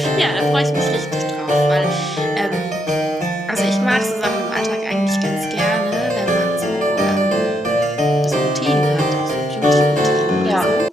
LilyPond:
<<
  \new Staff \with { instrumentName = "Harpsichord" } { \time 4/4 \key ees \lydian \tempo 4 = 88 <ees' a' c''>8 bes'8 <c' ees' a'>16 bes'16 c''8 <d' f' bes'>8 g'8 a'8 bes'16 ees''16 | <bes' ees'' g''>8 a''8 <bes' ees'' g''>8 f''8 <g' bes' ees''>8 g''8. a''16 f''16 g''16 | <aes' d'' f''>8 ees''16 c''16 <f' aes' d''>8 f''16 d''16 <g' bes' ees''>16 d''16 c''8 d''16 f''16 ees''8 | \key c \dorian <ees' g' c''>8 d''16 bes'16 <ees' g' c''>8 bes'8 <d' fis' a'>16 bes'16 <fis' a' c''>4 d''16 c''16 | }
  \new Staff \with { instrumentName = "Harpsichord" } { \clef bass \time 4/4 \key ees \lydian c8 d8 f8 ees8 d8 f8 ees8 f8 | ees8 f8 g8 a8 bes8 a8 g8 ees8 | f8 bes,8 f,8 a,8 g,8 a,8 bes,8 d8 | \key c \dorian c8 d8 ees8 c8 d8 a,8 fis,8 a,8 | }
>>